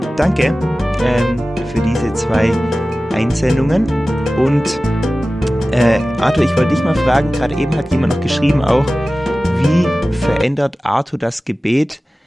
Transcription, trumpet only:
0.03 0.24 D#4 medium
0.23 0.44 F4 medium
0.42 0.61 F#4 medium
0.61 0.82 A#4 medium
0.80 0.99 D5 loud
1.00 1.17 B4 loud
1.20 1.31 C5 medium
1.96 2.16 G4 medium
2.15 2.36 A4 medium
2.35 2.54 A#4 loud
2.53 3.13 A4 medium
3.11 3.30 G4 medium
3.90 4.07 A4 medium
4.08 4.29 A#4 medium
4.27 4.48 C5 medium
4.46 5.06 A4 loud
5.04 5.23 G4 medium
5.81 5.99 C5 medium
6.00 6.21 D5 medium
6.19 6.38 D#5 loud
6.38 6.92 D5 loud
6.97 7.08 C5 loud
8.69 8.90 A4 medium
8.88 9.10 G4 medium
9.08 9.67 A#4 loud
9.66 9.84 C5 medium
9.85 10.02 D5 loud
10.23 10.43 A#4 loud

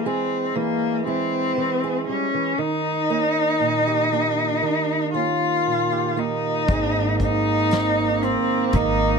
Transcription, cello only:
0.06 0.57 C4 medium
0.55 1.06 A#3 medium
1.07 2.04 C4 medium
2.09 2.60 C#4 medium
2.59 5.13 D#4 medium
5.13 6.20 F4 medium
6.19 7.20 D#4 medium
7.22 8.25 D#4 medium
8.23 8.76 C4 medium
8.75 9.18 D#4 medium

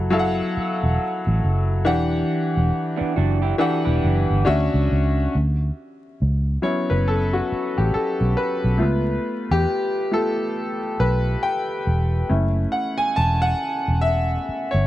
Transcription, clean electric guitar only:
2.97 3.14 B3 medium
2.97 3.14 D4 medium
3.16 3.41 D4 medium
3.16 3.40 F#4 medium
3.42 3.58 E4 medium
3.42 3.58 G4 medium
3.59 3.84 F#4 medium
3.59 3.84 A4 medium
3.85 4.42 G4 medium
3.85 4.42 B4 medium

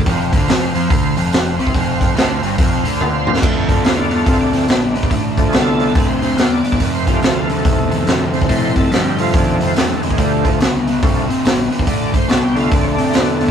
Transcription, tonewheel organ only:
0.05 3.39 C4 medium
0.05 3.39 F4 medium
0.05 3.39 C5 medium
0.05 3.39 F5 medium
3.42 4.50 D3 soft
3.42 4.39 A3 medium
3.42 4.13 F4 soft
3.79 3.83 B3 medium
3.84 3.98 C4 medium
3.98 4.12 D4 medium
4.14 4.41 F4 medium
4.40 4.51 A3 medium
4.40 5.23 D4 medium
4.52 4.66 D3 soft
4.52 4.67 F3 soft
4.52 4.67 A3 medium
5.37 5.92 D3 medium
5.37 5.93 F3 soft
5.37 5.93 A3 medium
5.49 5.53 G#4 medium
5.49 6.08 A4 loud
6.05 6.10 B4 medium
6.05 6.50 C5 medium
6.52 6.93 D5 medium
6.95 7.08 C5 medium
7.06 8.71 C3 medium
7.06 8.72 A3 medium
7.06 7.21 F4 medium
7.06 7.23 G4 medium
7.22 7.48 F4 medium
8.33 8.74 C5 medium
8.76 8.91 A4 medium
8.94 9.19 G4 medium
9.19 9.74 C3 medium
9.19 9.74 F3 soft
9.19 9.74 A3 medium
9.19 9.34 F4 medium
9.36 9.61 D4 medium
9.63 9.77 C4 medium
9.76 10.02 A3 medium
10.02 10.17 G#3 medium
10.17 10.49 D3 soft
10.17 10.42 F3 soft
10.17 10.45 G3 medium
10.17 10.43 A3 medium
10.44 10.59 F3 medium
10.44 10.60 A3 loud
11.02 11.27 D3 soft
11.02 11.27 F3 soft
11.02 11.27 A3 soft
11.88 12.15 D5 medium
12.16 12.29 C5 medium
12.29 12.43 A4 medium
12.43 12.57 G4 medium
12.55 13.50 D3 medium
12.55 13.50 A3 medium
12.55 12.57 F4 medium
12.55 12.72 F4 loud
12.74 12.86 D4 medium
12.84 12.88 C#4 medium
12.84 13.28 D4 loud

